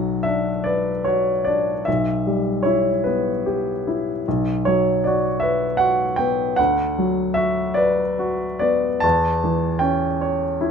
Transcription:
0, 0, Header, 1, 2, 480
1, 0, Start_track
1, 0, Key_signature, 2, "minor"
1, 0, Tempo, 804290
1, 1114, Time_signature, 6, 3, 24, 8
1, 2541, Tempo, 775194
1, 4461, Tempo, 836820
1, 5421, Tempo, 783290
1, 6449, End_track
2, 0, Start_track
2, 0, Title_t, "Grand piano"
2, 0, Program_c, 0, 0
2, 0, Control_c, 0, 64, 127
2, 0, Note_on_c, 0, 35, 34
2, 0, Note_on_c, 0, 54, 28
2, 0, Note_on_c, 0, 78, 54
2, 137, Note_on_c, 0, 76, 52
2, 140, Note_off_c, 0, 78, 0
2, 153, Note_on_c, 0, 62, 29
2, 296, Note_off_c, 0, 54, 0
2, 381, Note_on_c, 0, 74, 52
2, 386, Note_off_c, 0, 76, 0
2, 395, Note_on_c, 0, 71, 33
2, 541, Note_off_c, 0, 62, 0
2, 624, Note_on_c, 0, 73, 51
2, 631, Note_off_c, 0, 74, 0
2, 639, Note_on_c, 0, 66, 31
2, 784, Note_off_c, 0, 71, 0
2, 862, Note_on_c, 0, 74, 49
2, 872, Note_off_c, 0, 73, 0
2, 879, Note_on_c, 0, 62, 27
2, 1022, Note_off_c, 0, 66, 0
2, 1080, Note_off_c, 0, 35, 0
2, 1105, Note_on_c, 0, 76, 52
2, 1106, Note_off_c, 0, 74, 0
2, 1114, Note_off_c, 0, 62, 0
2, 1121, Note_on_c, 0, 35, 36
2, 1125, Control_c, 0, 64, 0
2, 1210, Control_c, 0, 64, 127
2, 1353, Note_on_c, 0, 55, 28
2, 1567, Note_on_c, 0, 73, 50
2, 1577, Note_off_c, 0, 76, 0
2, 1585, Note_on_c, 0, 64, 31
2, 1727, Note_off_c, 0, 55, 0
2, 1812, Note_off_c, 0, 73, 0
2, 1813, Note_on_c, 0, 71, 40
2, 1829, Note_on_c, 0, 59, 32
2, 1966, Note_off_c, 0, 64, 0
2, 2057, Note_off_c, 0, 71, 0
2, 2066, Note_on_c, 0, 67, 30
2, 2209, Note_off_c, 0, 59, 0
2, 2312, Note_on_c, 0, 64, 28
2, 2448, Note_off_c, 0, 67, 0
2, 2521, Note_off_c, 0, 35, 0
2, 2547, Note_off_c, 0, 64, 0
2, 2551, Control_c, 0, 64, 0
2, 2555, Note_on_c, 0, 35, 36
2, 2645, Control_c, 0, 64, 127
2, 2785, Note_on_c, 0, 73, 57
2, 2798, Note_on_c, 0, 54, 30
2, 3023, Note_off_c, 0, 73, 0
2, 3026, Note_on_c, 0, 74, 42
2, 3042, Note_on_c, 0, 66, 30
2, 3169, Note_off_c, 0, 54, 0
2, 3246, Note_on_c, 0, 76, 53
2, 3257, Note_off_c, 0, 74, 0
2, 3265, Note_on_c, 0, 71, 32
2, 3405, Note_off_c, 0, 66, 0
2, 3479, Note_on_c, 0, 78, 60
2, 3485, Note_off_c, 0, 76, 0
2, 3496, Note_on_c, 0, 66, 33
2, 3638, Note_off_c, 0, 71, 0
2, 3721, Note_on_c, 0, 79, 54
2, 3726, Note_off_c, 0, 78, 0
2, 3737, Note_on_c, 0, 59, 30
2, 3882, Note_off_c, 0, 66, 0
2, 3959, Note_off_c, 0, 35, 0
2, 3969, Note_on_c, 0, 78, 62
2, 3971, Note_off_c, 0, 79, 0
2, 3979, Note_off_c, 0, 59, 0
2, 3983, Note_on_c, 0, 38, 37
2, 3988, Control_c, 0, 64, 0
2, 4083, Control_c, 0, 64, 127
2, 4230, Note_on_c, 0, 54, 33
2, 4450, Note_on_c, 0, 76, 59
2, 4458, Note_off_c, 0, 78, 0
2, 4465, Note_on_c, 0, 66, 32
2, 4603, Note_off_c, 0, 54, 0
2, 4681, Note_on_c, 0, 74, 58
2, 4684, Note_off_c, 0, 76, 0
2, 4698, Note_on_c, 0, 71, 35
2, 4833, Note_off_c, 0, 66, 0
2, 4938, Note_on_c, 0, 66, 36
2, 5083, Note_off_c, 0, 71, 0
2, 5161, Note_off_c, 0, 74, 0
2, 5170, Note_on_c, 0, 74, 54
2, 5180, Note_on_c, 0, 59, 34
2, 5332, Note_off_c, 0, 66, 0
2, 5402, Note_off_c, 0, 38, 0
2, 5405, Note_on_c, 0, 81, 70
2, 5417, Note_off_c, 0, 74, 0
2, 5422, Note_off_c, 0, 59, 0
2, 5423, Note_on_c, 0, 40, 39
2, 5434, Control_c, 0, 64, 0
2, 5536, Control_c, 0, 64, 127
2, 5669, Note_on_c, 0, 52, 35
2, 5886, Note_on_c, 0, 79, 55
2, 5887, Note_off_c, 0, 81, 0
2, 5898, Note_on_c, 0, 61, 35
2, 6042, Note_off_c, 0, 52, 0
2, 6145, Note_on_c, 0, 73, 39
2, 6281, Note_off_c, 0, 61, 0
2, 6387, Note_on_c, 0, 64, 37
2, 6449, Note_off_c, 0, 40, 0
2, 6449, Note_off_c, 0, 64, 0
2, 6449, Note_off_c, 0, 73, 0
2, 6449, Note_off_c, 0, 79, 0
2, 6449, End_track
0, 0, End_of_file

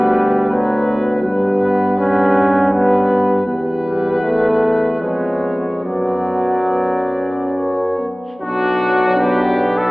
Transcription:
0, 0, Header, 1, 6, 480
1, 0, Start_track
1, 0, Key_signature, 2, "minor"
1, 0, Tempo, 738007
1, 807, Time_signature, 3, 2, 24, 8
1, 2739, Tempo, 795756
1, 3219, Tempo, 852273
1, 5139, Tempo, 772201
1, 6064, End_track
2, 0, Start_track
2, 0, Title_t, "Trumpet section"
2, 0, Program_c, 0, 61
2, 0, Note_on_c, 0, 71, 61
2, 309, Note_off_c, 0, 71, 0
2, 326, Note_on_c, 0, 71, 63
2, 793, Note_off_c, 0, 71, 0
2, 801, Note_on_c, 0, 71, 60
2, 1661, Note_off_c, 0, 71, 0
2, 1772, Note_on_c, 0, 71, 60
2, 2243, Note_off_c, 0, 71, 0
2, 2252, Note_on_c, 0, 71, 59
2, 3197, Note_off_c, 0, 71, 0
2, 3225, Note_on_c, 0, 73, 53
2, 3689, Note_on_c, 0, 74, 49
2, 3699, Note_off_c, 0, 73, 0
2, 4642, Note_off_c, 0, 74, 0
2, 4662, Note_on_c, 0, 73, 47
2, 4942, Note_off_c, 0, 73, 0
2, 5137, Note_on_c, 0, 66, 84
2, 5599, Note_off_c, 0, 66, 0
2, 5625, Note_on_c, 0, 67, 82
2, 5981, Note_off_c, 0, 67, 0
2, 5987, Note_on_c, 0, 69, 80
2, 6064, Note_off_c, 0, 69, 0
2, 6064, End_track
3, 0, Start_track
3, 0, Title_t, "French horn section"
3, 0, Program_c, 1, 60
3, 0, Note_on_c, 1, 66, 62
3, 232, Note_off_c, 1, 66, 0
3, 342, Note_on_c, 1, 66, 59
3, 801, Note_off_c, 1, 66, 0
3, 811, Note_on_c, 1, 67, 63
3, 1758, Note_off_c, 1, 67, 0
3, 1766, Note_on_c, 1, 67, 57
3, 2240, Note_off_c, 1, 67, 0
3, 2252, Note_on_c, 1, 67, 51
3, 2715, Note_off_c, 1, 67, 0
3, 2738, Note_on_c, 1, 69, 55
3, 3219, Note_off_c, 1, 69, 0
3, 3219, Note_on_c, 1, 71, 55
3, 3686, Note_off_c, 1, 71, 0
3, 3695, Note_on_c, 1, 71, 53
3, 4645, Note_off_c, 1, 71, 0
3, 4670, Note_on_c, 1, 70, 46
3, 4952, Note_off_c, 1, 70, 0
3, 5144, Note_on_c, 1, 62, 71
3, 6064, Note_off_c, 1, 62, 0
3, 6064, End_track
4, 0, Start_track
4, 0, Title_t, "Euphonium"
4, 0, Program_c, 2, 58
4, 0, Note_on_c, 2, 59, 62
4, 310, Note_off_c, 2, 59, 0
4, 338, Note_on_c, 2, 59, 53
4, 798, Note_off_c, 2, 59, 0
4, 807, Note_on_c, 2, 59, 60
4, 1753, Note_off_c, 2, 59, 0
4, 1775, Note_on_c, 2, 59, 54
4, 2244, Note_off_c, 2, 59, 0
4, 2252, Note_on_c, 2, 59, 55
4, 3197, Note_off_c, 2, 59, 0
4, 3215, Note_on_c, 2, 59, 43
4, 3595, Note_off_c, 2, 59, 0
4, 3691, Note_on_c, 2, 59, 47
4, 4123, Note_off_c, 2, 59, 0
4, 4173, Note_on_c, 2, 59, 52
4, 4423, Note_on_c, 2, 61, 56
4, 4431, Note_off_c, 2, 59, 0
4, 4898, Note_on_c, 2, 59, 47
4, 4906, Note_off_c, 2, 61, 0
4, 5128, Note_off_c, 2, 59, 0
4, 5131, Note_on_c, 2, 54, 67
4, 6064, Note_off_c, 2, 54, 0
4, 6064, End_track
5, 0, Start_track
5, 0, Title_t, "Trombone"
5, 0, Program_c, 3, 57
5, 0, Note_on_c, 3, 55, 76
5, 340, Note_on_c, 3, 54, 70
5, 349, Note_off_c, 3, 55, 0
5, 809, Note_off_c, 3, 54, 0
5, 1048, Note_on_c, 3, 59, 68
5, 1290, Note_on_c, 3, 61, 78
5, 1300, Note_off_c, 3, 59, 0
5, 1770, Note_on_c, 3, 59, 64
5, 1779, Note_off_c, 3, 61, 0
5, 2251, Note_off_c, 3, 59, 0
5, 2489, Note_on_c, 3, 55, 63
5, 2721, Note_off_c, 3, 55, 0
5, 2739, Note_on_c, 3, 57, 69
5, 3220, Note_on_c, 3, 56, 67
5, 3228, Note_off_c, 3, 57, 0
5, 3696, Note_off_c, 3, 56, 0
5, 3699, Note_on_c, 3, 54, 68
5, 4885, Note_off_c, 3, 54, 0
5, 5138, Note_on_c, 3, 62, 76
5, 5616, Note_on_c, 3, 59, 78
5, 5625, Note_off_c, 3, 62, 0
5, 6064, Note_off_c, 3, 59, 0
5, 6064, End_track
6, 0, Start_track
6, 0, Title_t, "Tuba"
6, 0, Program_c, 4, 58
6, 0, Note_on_c, 4, 38, 62
6, 804, Note_on_c, 4, 43, 64
6, 814, Note_off_c, 4, 38, 0
6, 2248, Note_off_c, 4, 43, 0
6, 2252, Note_on_c, 4, 40, 60
6, 3219, Note_on_c, 4, 41, 51
6, 3227, Note_off_c, 4, 40, 0
6, 3693, Note_on_c, 4, 42, 52
6, 3701, Note_off_c, 4, 41, 0
6, 4948, Note_off_c, 4, 42, 0
6, 5137, Note_on_c, 4, 35, 74
6, 6064, Note_off_c, 4, 35, 0
6, 6064, End_track
0, 0, End_of_file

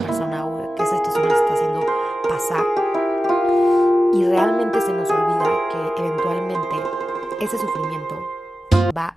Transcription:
0, 0, Header, 1, 5, 480
1, 0, Start_track
1, 0, Tempo, 719424
1, 53, Time_signature, 6, 3, 24, 8
1, 5942, End_track
2, 0, Start_track
2, 0, Title_t, "Santur"
2, 0, Program_c, 0, 15
2, 0, Note_on_c, 0, 58, 81
2, 0, Note_on_c, 0, 60, 83
2, 55, Note_on_c, 0, 64, 62
2, 528, Note_on_c, 0, 68, 76
2, 767, Note_on_c, 0, 70, 89
2, 820, Note_off_c, 0, 68, 0
2, 823, Note_on_c, 0, 68, 68
2, 863, Note_off_c, 0, 70, 0
2, 866, Note_on_c, 0, 70, 89
2, 1207, Note_off_c, 0, 70, 0
2, 1210, Note_on_c, 0, 70, 64
2, 1251, Note_off_c, 0, 58, 0
2, 1251, Note_on_c, 0, 72, 70
2, 1304, Note_off_c, 0, 60, 0
2, 1492, Note_off_c, 0, 70, 0
2, 1495, Note_on_c, 0, 70, 77
2, 1719, Note_off_c, 0, 68, 0
2, 1722, Note_on_c, 0, 68, 72
2, 1844, Note_on_c, 0, 67, 73
2, 1884, Note_off_c, 0, 68, 0
2, 1961, Note_off_c, 0, 64, 0
2, 1964, Note_on_c, 0, 64, 63
2, 2160, Note_off_c, 0, 67, 0
2, 2163, Note_on_c, 0, 67, 56
2, 2195, Note_on_c, 0, 65, 77
2, 2235, Note_off_c, 0, 64, 0
2, 2918, Note_on_c, 0, 64, 76
2, 2958, Note_off_c, 0, 65, 0
2, 3011, Note_off_c, 0, 72, 0
2, 3154, Note_off_c, 0, 67, 0
2, 3157, Note_on_c, 0, 67, 74
2, 3385, Note_off_c, 0, 70, 0
2, 3398, Note_on_c, 0, 68, 77
2, 3438, Note_off_c, 0, 67, 0
2, 3602, Note_on_c, 0, 72, 60
2, 3634, Note_on_c, 0, 70, 81
2, 4122, Note_off_c, 0, 72, 0
2, 4125, Note_on_c, 0, 72, 68
2, 4366, Note_off_c, 0, 72, 0
2, 4368, Note_on_c, 0, 72, 66
2, 4420, Note_off_c, 0, 72, 0
2, 4423, Note_on_c, 0, 72, 49
2, 4471, Note_off_c, 0, 72, 0
2, 4474, Note_on_c, 0, 72, 53
2, 4519, Note_off_c, 0, 72, 0
2, 4522, Note_on_c, 0, 72, 52
2, 4567, Note_off_c, 0, 72, 0
2, 4570, Note_on_c, 0, 72, 60
2, 4619, Note_off_c, 0, 72, 0
2, 4622, Note_on_c, 0, 72, 43
2, 4670, Note_off_c, 0, 72, 0
2, 4673, Note_on_c, 0, 72, 46
2, 4724, Note_off_c, 0, 72, 0
2, 4726, Note_on_c, 0, 72, 43
2, 4769, Note_off_c, 0, 72, 0
2, 4772, Note_on_c, 0, 72, 49
2, 4819, Note_off_c, 0, 72, 0
2, 4821, Note_on_c, 0, 72, 46
2, 4879, Note_off_c, 0, 72, 0
2, 4882, Note_on_c, 0, 72, 54
2, 4925, Note_off_c, 0, 72, 0
2, 4928, Note_on_c, 0, 72, 42
2, 4976, Note_off_c, 0, 72, 0
2, 4979, Note_on_c, 0, 72, 49
2, 5027, Note_off_c, 0, 72, 0
2, 5030, Note_on_c, 0, 72, 45
2, 5067, Note_off_c, 0, 72, 0
2, 5070, Note_on_c, 0, 72, 56
2, 5121, Note_off_c, 0, 72, 0
2, 5123, Note_on_c, 0, 72, 55
2, 5169, Note_off_c, 0, 72, 0
2, 5171, Note_on_c, 0, 72, 57
2, 5224, Note_off_c, 0, 72, 0
2, 5227, Note_on_c, 0, 72, 53
2, 5245, Note_off_c, 0, 64, 0
2, 5420, Note_off_c, 0, 68, 0
2, 5524, Note_off_c, 0, 70, 0
2, 5824, Note_on_c, 0, 65, 76
2, 5942, Note_off_c, 0, 65, 0
2, 5942, Note_off_c, 0, 72, 0
2, 5942, End_track
3, 0, Start_track
3, 0, Title_t, "Oud"
3, 0, Program_c, 1, 24
3, 5815, Note_on_c, 1, 53, 68
3, 5942, Note_off_c, 1, 53, 0
3, 5942, End_track
4, 0, Start_track
4, 0, Title_t, "Riq"
4, 5815, Note_on_c, 9, 54, 55
4, 5882, Note_off_c, 9, 54, 0
4, 5942, End_track
5, 0, Start_track
5, 0, Title_t, "Tombak"
5, 5819, Note_on_c, 9, 64, 69
5, 5885, Note_off_c, 9, 64, 0
5, 5942, End_track
0, 0, End_of_file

